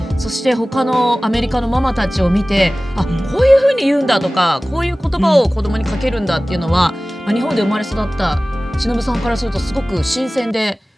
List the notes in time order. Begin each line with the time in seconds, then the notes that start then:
Already playing: F3 A3 C4 D4 A4
0.10 F1, kick, closed hi-hat
0.31 closed hi-hat
0.52 closed hi-hat
0.71 F3 A3 C4 D4 A4, closed hi-hat
0.93 snare, closed hi-hat
1.13 closed hi-hat
1.34 F1 A4, closed hi-hat
1.54 closed hi-hat
1.75 G4, kick, closed hi-hat
1.94 F3 A3 C4 D4 A4, closed hi-hat
2.16 F1, kick, closed hi-hat
2.37 closed hi-hat
2.57 F4, snare, closed hi-hat
2.78 closed hi-hat
2.97 E3 A#3 C4 D4 A4, kick, closed hi-hat
3.19 closed hi-hat
3.39 kick, closed hi-hat
3.60 closed hi-hat
3.80 closed hi-hat
4.00 E3 A#3 C4 D4 G4, closed hi-hat
4.21 snare, closed hi-hat
4.42 closed hi-hat
4.62 C2, closed hi-hat
4.83 closed hi-hat
5.03 G1, kick, closed hi-hat
5.24 closed hi-hat
5.45 C2, kick, closed hi-hat
5.65 E3 A#3 C4 D4 A4, closed hi-hat
5.86 G1, snare, closed hi-hat
6.06 closed hi-hat
6.26 C2 E3 A#3 C4 D4 A4, closed hi-hat
6.47 F3 A3 C4 D4 A4, closed hi-hat
6.68 F1 F4, kick, closed hi-hat
6.89 closed hi-hat
7.09 closed hi-hat
7.28 F3 A3 C4 D4 A4, closed hi-hat
7.50 snare, closed hi-hat
7.71 closed hi-hat
7.91 F1 G4, closed hi-hat
8.12 closed hi-hat
8.32 kick, closed hi-hat
8.52 F3 A3 C4 D4 A4, closed hi-hat
8.73 F1 G4, kick, closed hi-hat
8.94 closed hi-hat
9.15 snare, closed hi-hat
9.19 A4
9.28 G4
9.35 F4, closed hi-hat
9.47 G4
9.54 F3 A#3 C4 D4 F4 A4, kick, closed hi-hat
9.76 closed hi-hat
9.97 E4, kick, closed hi-hat
10.17 closed hi-hat
10.38 closed hi-hat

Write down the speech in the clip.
そして他のアメリカのママたちを見てあ、こういうふうに言うんだとかこういう言葉を子供にかけるんだっていうのは、まあ、日本で生まれ育った忍さんからするとすごく新鮮で